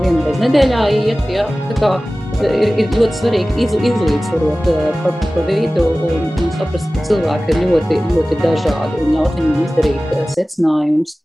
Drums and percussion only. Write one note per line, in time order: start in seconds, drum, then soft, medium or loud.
0.04 kick loud
0.04 closed hi-hat medium
0.20 closed hi-hat soft
0.33 closed hi-hat medium
0.48 closed hi-hat medium
0.61 kick loud
0.61 snare loud
0.61 clap loud
0.76 closed hi-hat soft
0.90 closed hi-hat medium
1.05 closed hi-hat medium
1.19 kick loud
1.19 closed hi-hat medium
1.34 closed hi-hat medium
1.47 closed hi-hat medium
1.63 closed hi-hat soft
1.77 kick loud
1.77 snare loud
1.77 clap medium
1.91 closed hi-hat soft
2.05 open hi-hat medium
2.20 closed hi-hat soft
2.34 kick loud
2.34 closed hi-hat medium
2.49 closed hi-hat soft
2.63 closed hi-hat medium
2.79 closed hi-hat soft
2.92 kick loud
2.92 snare loud
2.92 clap loud
3.08 closed hi-hat soft
3.22 closed hi-hat medium
3.36 closed hi-hat soft
3.50 kick loud
3.50 closed hi-hat medium
3.66 closed hi-hat medium
3.79 closed hi-hat medium
3.95 closed hi-hat soft
4.07 kick loud
4.07 snare loud
4.07 clap loud
4.23 snare soft
4.23 closed hi-hat soft
4.36 open hi-hat medium
4.51 closed hi-hat soft
4.64 kick loud
4.64 closed hi-hat loud
4.79 closed hi-hat medium
4.93 closed hi-hat medium
5.08 closed hi-hat soft
5.22 kick loud
5.22 snare loud
5.22 clap medium
5.38 closed hi-hat medium
5.51 closed hi-hat medium
5.66 closed hi-hat medium
5.79 kick loud
5.79 closed hi-hat medium
5.95 closed hi-hat medium
6.09 closed hi-hat medium
6.24 closed hi-hat soft
6.37 kick loud
6.37 snare loud
6.37 clap medium
6.52 snare soft
6.52 closed hi-hat soft
6.66 open hi-hat medium
6.82 closed hi-hat soft
6.94 kick loud
6.94 closed hi-hat loud
7.10 closed hi-hat medium
7.23 closed hi-hat medium
7.38 closed hi-hat soft
7.52 kick medium
7.52 snare loud
7.52 clap medium
7.52 clap loud
7.67 closed hi-hat soft
7.81 closed hi-hat medium
7.95 closed hi-hat medium
8.09 kick loud
8.09 closed hi-hat medium
8.25 closed hi-hat medium
8.38 closed hi-hat medium
8.55 closed hi-hat soft
8.68 kick loud
8.68 snare loud
8.68 clap loud
8.68 clap medium
8.83 snare soft
8.83 closed hi-hat soft
8.97 open hi-hat medium
9.12 closed hi-hat soft
9.25 kick loud
9.25 closed hi-hat medium
9.40 closed hi-hat medium
9.54 closed hi-hat medium
9.69 closed hi-hat soft
9.83 kick loud
9.83 snare loud
9.83 clap loud
9.99 closed hi-hat soft
10.12 closed hi-hat medium
10.26 closed hi-hat soft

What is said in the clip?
vienreiz nedēļā iet. Ja? Ir, ir ļoti svarīgi iz, izlīdzsvarot pa, pa vidu un, un saprast, ka cilvēki ir ļoti, ļoti dažādi un ļaut viņiem izdarīt secinājumus,